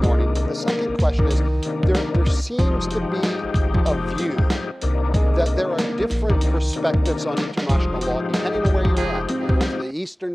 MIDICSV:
0, 0, Header, 1, 6, 480
1, 0, Start_track
1, 0, Key_signature, -4, "minor"
1, 0, Tempo, 638298
1, 26, Time_signature, 4, 2, 24, 8
1, 7452, End_track
2, 0, Start_track
2, 0, Title_t, "Trumpet section"
2, 0, Program_c, 0, 61
2, 6747, Note_on_c, 0, 60, 100
2, 6747, Note_on_c, 0, 63, 103
2, 6747, Note_on_c, 0, 68, 113
2, 6900, Note_off_c, 0, 60, 0
2, 6900, Note_off_c, 0, 63, 0
2, 6900, Note_off_c, 0, 68, 0
2, 7452, End_track
3, 0, Start_track
3, 0, Title_t, "Nylon-string guitar"
3, 0, Program_c, 1, 24
3, 15, Note_on_c, 1, 56, 108
3, 471, Note_off_c, 1, 56, 0
3, 506, Note_on_c, 1, 58, 91
3, 870, Note_off_c, 1, 58, 0
3, 891, Note_on_c, 1, 51, 87
3, 1582, Note_off_c, 1, 51, 0
3, 1946, Note_on_c, 1, 53, 111
3, 2397, Note_off_c, 1, 53, 0
3, 2424, Note_on_c, 1, 56, 85
3, 2789, Note_off_c, 1, 56, 0
3, 2815, Note_on_c, 1, 53, 89
3, 3127, Note_off_c, 1, 53, 0
3, 3152, Note_on_c, 1, 60, 99
3, 3839, Note_off_c, 1, 60, 0
3, 3874, Note_on_c, 1, 56, 106
3, 4321, Note_off_c, 1, 56, 0
3, 4344, Note_on_c, 1, 58, 84
3, 4709, Note_off_c, 1, 58, 0
3, 4733, Note_on_c, 1, 51, 91
3, 5423, Note_off_c, 1, 51, 0
3, 5798, Note_on_c, 1, 53, 116
3, 6243, Note_off_c, 1, 53, 0
3, 6266, Note_on_c, 1, 56, 97
3, 6630, Note_off_c, 1, 56, 0
3, 6655, Note_on_c, 1, 53, 85
3, 6966, Note_off_c, 1, 53, 0
3, 6987, Note_on_c, 1, 60, 91
3, 7452, Note_off_c, 1, 60, 0
3, 7452, End_track
4, 0, Start_track
4, 0, Title_t, "Tonewheel organ"
4, 0, Program_c, 2, 16
4, 22, Note_on_c, 2, 48, 102
4, 26, Note_on_c, 2, 51, 85
4, 31, Note_on_c, 2, 58, 91
4, 34, Note_on_c, 2, 62, 113
4, 249, Note_off_c, 2, 48, 0
4, 251, Note_off_c, 2, 51, 0
4, 253, Note_off_c, 2, 58, 0
4, 255, Note_off_c, 2, 62, 0
4, 261, Note_on_c, 2, 48, 94
4, 266, Note_on_c, 2, 51, 85
4, 268, Note_on_c, 2, 58, 83
4, 273, Note_on_c, 2, 62, 100
4, 714, Note_off_c, 2, 48, 0
4, 716, Note_off_c, 2, 51, 0
4, 717, Note_off_c, 2, 58, 0
4, 720, Note_off_c, 2, 62, 0
4, 886, Note_on_c, 2, 48, 91
4, 889, Note_on_c, 2, 51, 89
4, 894, Note_on_c, 2, 58, 81
4, 897, Note_on_c, 2, 62, 107
4, 1106, Note_off_c, 2, 48, 0
4, 1108, Note_off_c, 2, 51, 0
4, 1110, Note_off_c, 2, 58, 0
4, 1112, Note_off_c, 2, 62, 0
4, 1241, Note_on_c, 2, 48, 95
4, 1244, Note_on_c, 2, 51, 86
4, 1248, Note_on_c, 2, 58, 86
4, 1252, Note_on_c, 2, 62, 105
4, 1802, Note_off_c, 2, 48, 0
4, 1804, Note_off_c, 2, 51, 0
4, 1806, Note_off_c, 2, 58, 0
4, 1808, Note_off_c, 2, 62, 0
4, 1939, Note_on_c, 2, 44, 94
4, 1943, Note_on_c, 2, 53, 82
4, 1946, Note_on_c, 2, 55, 92
4, 1951, Note_on_c, 2, 63, 105
4, 2167, Note_off_c, 2, 44, 0
4, 2169, Note_off_c, 2, 53, 0
4, 2171, Note_off_c, 2, 55, 0
4, 2173, Note_off_c, 2, 63, 0
4, 2184, Note_on_c, 2, 44, 103
4, 2188, Note_on_c, 2, 53, 86
4, 2192, Note_on_c, 2, 67, 90
4, 2196, Note_on_c, 2, 63, 104
4, 3537, Note_off_c, 2, 44, 0
4, 3539, Note_off_c, 2, 53, 0
4, 3540, Note_off_c, 2, 67, 0
4, 3543, Note_off_c, 2, 63, 0
4, 3623, Note_on_c, 2, 48, 91
4, 3626, Note_on_c, 2, 51, 87
4, 3631, Note_on_c, 2, 58, 83
4, 3634, Note_on_c, 2, 62, 112
4, 3849, Note_off_c, 2, 48, 0
4, 3851, Note_off_c, 2, 51, 0
4, 3853, Note_off_c, 2, 58, 0
4, 3855, Note_off_c, 2, 62, 0
4, 3862, Note_on_c, 2, 48, 102
4, 3867, Note_on_c, 2, 51, 90
4, 3870, Note_on_c, 2, 58, 88
4, 3875, Note_on_c, 2, 62, 109
4, 4089, Note_off_c, 2, 48, 0
4, 4091, Note_off_c, 2, 51, 0
4, 4093, Note_off_c, 2, 58, 0
4, 4095, Note_off_c, 2, 62, 0
4, 4100, Note_on_c, 2, 48, 97
4, 4104, Note_on_c, 2, 51, 88
4, 4108, Note_on_c, 2, 58, 88
4, 4113, Note_on_c, 2, 62, 101
4, 4554, Note_off_c, 2, 48, 0
4, 4556, Note_off_c, 2, 51, 0
4, 4557, Note_off_c, 2, 58, 0
4, 4560, Note_off_c, 2, 62, 0
4, 4726, Note_on_c, 2, 48, 93
4, 4730, Note_on_c, 2, 51, 90
4, 4735, Note_on_c, 2, 58, 84
4, 4739, Note_on_c, 2, 62, 103
4, 4946, Note_off_c, 2, 48, 0
4, 4948, Note_off_c, 2, 51, 0
4, 4950, Note_off_c, 2, 58, 0
4, 4952, Note_off_c, 2, 62, 0
4, 5081, Note_on_c, 2, 48, 94
4, 5084, Note_on_c, 2, 51, 82
4, 5089, Note_on_c, 2, 58, 87
4, 5094, Note_on_c, 2, 62, 102
4, 5642, Note_off_c, 2, 48, 0
4, 5644, Note_off_c, 2, 51, 0
4, 5646, Note_off_c, 2, 58, 0
4, 5648, Note_off_c, 2, 62, 0
4, 5781, Note_on_c, 2, 44, 92
4, 5785, Note_on_c, 2, 53, 84
4, 5789, Note_on_c, 2, 55, 89
4, 5793, Note_on_c, 2, 63, 102
4, 6009, Note_off_c, 2, 44, 0
4, 6010, Note_off_c, 2, 53, 0
4, 6012, Note_off_c, 2, 55, 0
4, 6015, Note_off_c, 2, 63, 0
4, 6025, Note_on_c, 2, 44, 101
4, 6030, Note_on_c, 2, 53, 82
4, 6034, Note_on_c, 2, 67, 91
4, 6037, Note_on_c, 2, 63, 100
4, 7377, Note_off_c, 2, 44, 0
4, 7379, Note_off_c, 2, 53, 0
4, 7381, Note_off_c, 2, 67, 0
4, 7383, Note_off_c, 2, 63, 0
4, 7452, End_track
5, 0, Start_track
5, 0, Title_t, "Sub bass"
5, 0, Program_c, 3, 38
5, 0, Note_on_c, 3, 36, 102
5, 342, Note_off_c, 3, 36, 0
5, 659, Note_on_c, 3, 34, 51
5, 695, Note_off_c, 3, 34, 0
5, 746, Note_on_c, 3, 34, 101
5, 958, Note_off_c, 3, 34, 0
5, 992, Note_on_c, 3, 36, 99
5, 1201, Note_off_c, 3, 36, 0
5, 1948, Note_on_c, 3, 29, 106
5, 2289, Note_off_c, 3, 29, 0
5, 2578, Note_on_c, 3, 32, 51
5, 2613, Note_off_c, 3, 32, 0
5, 2666, Note_on_c, 3, 32, 100
5, 2911, Note_on_c, 3, 29, 100
5, 2922, Note_off_c, 3, 32, 0
5, 3120, Note_off_c, 3, 29, 0
5, 3630, Note_on_c, 3, 36, 102
5, 4182, Note_off_c, 3, 36, 0
5, 4498, Note_on_c, 3, 34, 51
5, 4534, Note_off_c, 3, 34, 0
5, 4591, Note_on_c, 3, 34, 104
5, 4800, Note_off_c, 3, 34, 0
5, 4831, Note_on_c, 3, 36, 99
5, 5040, Note_off_c, 3, 36, 0
5, 5787, Note_on_c, 3, 29, 110
5, 6129, Note_off_c, 3, 29, 0
5, 6419, Note_on_c, 3, 32, 51
5, 6454, Note_off_c, 3, 32, 0
5, 6506, Note_on_c, 3, 32, 103
5, 6751, Note_on_c, 3, 29, 98
5, 6762, Note_off_c, 3, 32, 0
5, 6960, Note_off_c, 3, 29, 0
5, 7452, End_track
6, 0, Start_track
6, 0, Title_t, "Drums"
6, 26, Note_on_c, 9, 36, 107
6, 27, Note_on_c, 9, 42, 87
6, 101, Note_off_c, 9, 36, 0
6, 102, Note_off_c, 9, 42, 0
6, 266, Note_on_c, 9, 42, 79
6, 341, Note_off_c, 9, 42, 0
6, 510, Note_on_c, 9, 38, 111
6, 512, Note_on_c, 9, 42, 101
6, 586, Note_off_c, 9, 38, 0
6, 587, Note_off_c, 9, 42, 0
6, 744, Note_on_c, 9, 36, 96
6, 747, Note_on_c, 9, 38, 39
6, 752, Note_on_c, 9, 42, 69
6, 819, Note_off_c, 9, 36, 0
6, 822, Note_off_c, 9, 38, 0
6, 827, Note_off_c, 9, 42, 0
6, 895, Note_on_c, 9, 36, 94
6, 970, Note_off_c, 9, 36, 0
6, 983, Note_on_c, 9, 42, 105
6, 1058, Note_off_c, 9, 42, 0
6, 1224, Note_on_c, 9, 42, 84
6, 1299, Note_off_c, 9, 42, 0
6, 1377, Note_on_c, 9, 36, 103
6, 1452, Note_off_c, 9, 36, 0
6, 1464, Note_on_c, 9, 38, 120
6, 1466, Note_on_c, 9, 42, 106
6, 1539, Note_off_c, 9, 38, 0
6, 1541, Note_off_c, 9, 42, 0
6, 1613, Note_on_c, 9, 36, 106
6, 1689, Note_off_c, 9, 36, 0
6, 1701, Note_on_c, 9, 42, 72
6, 1704, Note_on_c, 9, 36, 89
6, 1776, Note_off_c, 9, 42, 0
6, 1779, Note_off_c, 9, 36, 0
6, 1946, Note_on_c, 9, 36, 109
6, 1948, Note_on_c, 9, 42, 91
6, 2021, Note_off_c, 9, 36, 0
6, 2024, Note_off_c, 9, 42, 0
6, 2186, Note_on_c, 9, 42, 81
6, 2261, Note_off_c, 9, 42, 0
6, 2431, Note_on_c, 9, 38, 106
6, 2432, Note_on_c, 9, 42, 98
6, 2506, Note_off_c, 9, 38, 0
6, 2508, Note_off_c, 9, 42, 0
6, 2664, Note_on_c, 9, 36, 93
6, 2673, Note_on_c, 9, 42, 69
6, 2740, Note_off_c, 9, 36, 0
6, 2749, Note_off_c, 9, 42, 0
6, 2815, Note_on_c, 9, 36, 95
6, 2891, Note_off_c, 9, 36, 0
6, 2904, Note_on_c, 9, 42, 103
6, 2979, Note_off_c, 9, 42, 0
6, 3144, Note_on_c, 9, 42, 84
6, 3219, Note_off_c, 9, 42, 0
6, 3297, Note_on_c, 9, 36, 99
6, 3372, Note_off_c, 9, 36, 0
6, 3385, Note_on_c, 9, 38, 120
6, 3386, Note_on_c, 9, 42, 103
6, 3460, Note_off_c, 9, 38, 0
6, 3462, Note_off_c, 9, 42, 0
6, 3621, Note_on_c, 9, 42, 73
6, 3696, Note_off_c, 9, 42, 0
6, 3865, Note_on_c, 9, 36, 113
6, 3867, Note_on_c, 9, 42, 90
6, 3940, Note_off_c, 9, 36, 0
6, 3942, Note_off_c, 9, 42, 0
6, 4105, Note_on_c, 9, 42, 79
6, 4180, Note_off_c, 9, 42, 0
6, 4350, Note_on_c, 9, 38, 109
6, 4351, Note_on_c, 9, 42, 103
6, 4425, Note_off_c, 9, 38, 0
6, 4426, Note_off_c, 9, 42, 0
6, 4587, Note_on_c, 9, 38, 37
6, 4593, Note_on_c, 9, 42, 68
6, 4662, Note_off_c, 9, 38, 0
6, 4668, Note_off_c, 9, 42, 0
6, 4735, Note_on_c, 9, 36, 97
6, 4810, Note_off_c, 9, 36, 0
6, 4822, Note_on_c, 9, 42, 104
6, 4897, Note_off_c, 9, 42, 0
6, 5063, Note_on_c, 9, 42, 85
6, 5138, Note_off_c, 9, 42, 0
6, 5217, Note_on_c, 9, 36, 99
6, 5292, Note_off_c, 9, 36, 0
6, 5306, Note_on_c, 9, 42, 106
6, 5381, Note_off_c, 9, 42, 0
6, 5541, Note_on_c, 9, 42, 72
6, 5548, Note_on_c, 9, 38, 102
6, 5616, Note_off_c, 9, 42, 0
6, 5623, Note_off_c, 9, 38, 0
6, 5696, Note_on_c, 9, 38, 101
6, 5771, Note_off_c, 9, 38, 0
6, 5785, Note_on_c, 9, 36, 109
6, 5787, Note_on_c, 9, 42, 88
6, 5860, Note_off_c, 9, 36, 0
6, 5862, Note_off_c, 9, 42, 0
6, 6025, Note_on_c, 9, 42, 78
6, 6100, Note_off_c, 9, 42, 0
6, 6269, Note_on_c, 9, 38, 109
6, 6271, Note_on_c, 9, 42, 96
6, 6345, Note_off_c, 9, 38, 0
6, 6346, Note_off_c, 9, 42, 0
6, 6504, Note_on_c, 9, 36, 96
6, 6513, Note_on_c, 9, 42, 70
6, 6579, Note_off_c, 9, 36, 0
6, 6588, Note_off_c, 9, 42, 0
6, 6655, Note_on_c, 9, 36, 95
6, 6730, Note_off_c, 9, 36, 0
6, 6743, Note_on_c, 9, 42, 104
6, 6818, Note_off_c, 9, 42, 0
6, 6983, Note_on_c, 9, 42, 84
6, 7058, Note_off_c, 9, 42, 0
6, 7137, Note_on_c, 9, 36, 102
6, 7212, Note_off_c, 9, 36, 0
6, 7225, Note_on_c, 9, 38, 120
6, 7226, Note_on_c, 9, 42, 103
6, 7300, Note_off_c, 9, 38, 0
6, 7302, Note_off_c, 9, 42, 0
6, 7452, End_track
0, 0, End_of_file